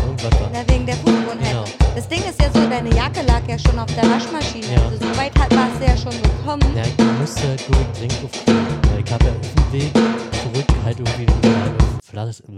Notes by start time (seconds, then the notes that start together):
0.18 closed hi-hat, maracas
0.32 kick, closed hi-hat, high conga, maracas
0.54 closed hi-hat, maracas
0.68 kick, closed hi-hat, maracas
0.91 closed hi-hat, high conga, maracas
1.06 snare, closed hi-hat, maracas
1.29 maracas
1.43 closed hi-hat, low conga, maracas
1.65 closed hi-hat, maracas
1.80 kick, closed hi-hat, maracas
2.03 maracas
2.17 closed hi-hat, low conga, maracas
2.40 kick, closed hi-hat, maracas
2.54 snare, closed hi-hat, high conga, maracas
2.77 high conga, maracas
2.91 kick, closed hi-hat, low conga, maracas
3.14 closed hi-hat, maracas
3.28 kick, closed hi-hat, high conga, maracas
3.52 high conga, maracas
3.65 kick, closed hi-hat, maracas
3.88 closed hi-hat, high conga, maracas
4.03 snare, closed hi-hat, maracas
4.26 closed hi-hat, maracas
4.40 closed hi-hat, low conga, maracas
4.62 closed hi-hat, maracas
4.77 kick, closed hi-hat, maracas
5.00 snare, maracas
5.13 closed hi-hat, low conga, maracas
5.36 kick, closed hi-hat, maracas
5.50 snare, closed hi-hat, high conga, maracas
5.74 high conga, maracas
5.88 kick, closed hi-hat, low conga, maracas
6.11 closed hi-hat, maracas
6.24 kick, closed hi-hat, high conga, maracas
6.48 maracas
6.61 kick, closed hi-hat, maracas
6.83 closed hi-hat, high conga, maracas
6.99 snare, closed hi-hat, maracas
7.22 maracas
7.36 closed hi-hat, low conga, maracas
7.58 closed hi-hat, maracas
7.73 kick, closed hi-hat, maracas
7.95 closed hi-hat, maracas
8.10 closed hi-hat, low conga, maracas
8.33 closed hi-hat, maracas
8.47 snare, closed hi-hat, high conga, maracas
8.69 closed hi-hat, high conga, maracas
8.84 kick, closed hi-hat, low conga, maracas
9.07 closed hi-hat, maracas
9.20 kick, closed hi-hat, high conga, maracas
9.43 closed hi-hat, maracas
9.57 kick, closed hi-hat, maracas
9.80 closed hi-hat, high conga, maracas
9.95 snare, closed hi-hat, maracas
10.18 closed hi-hat, maracas
10.32 closed hi-hat, low conga, maracas
10.54 closed hi-hat, maracas
10.69 kick, closed hi-hat, maracas
10.92 maracas
11.06 closed hi-hat, low conga, maracas
11.28 kick, closed hi-hat, maracas
11.43 snare, closed hi-hat, high conga, maracas
11.66 high conga, maracas
11.80 kick, closed hi-hat, low conga, maracas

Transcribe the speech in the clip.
irgendwas war. Na, wegen der Fußbodenheizung. Genau. Das Ding ist ja so, deine Jacke lag ja schon auf der Waschmaschine. Ja. Also so weit halt warst du ja schon gekommen. Ja, ich musste halt, glaube ich, dringend auf Klo, weil ich habe ja auf dem Weg zurück halt irgendwie über eine halbe Flasche,